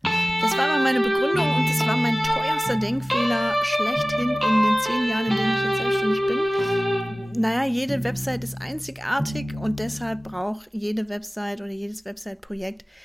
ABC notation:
X:1
M:12/8
L:1/8
Q:3/8=46
K:F
V:1 name="Overdriven electric guitar"
A G2 A A2 z d3 c A | G4 z8 |]
V:2 name="Fingered electric bass" clef=bass
F,,3 _E,,3 C,,3 D,,3 | C,,3 B,,,3 C,,3 D,,3 |]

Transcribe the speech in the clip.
Das war mal meine Begründung und das war mein teuerster Denkfehler schlechthin in den zehn Jahren, in denen ich jetzt selbstständig bin naja, jede Website ist einzigartig und deshalb braucht jede Website oder jedes Website-Projekt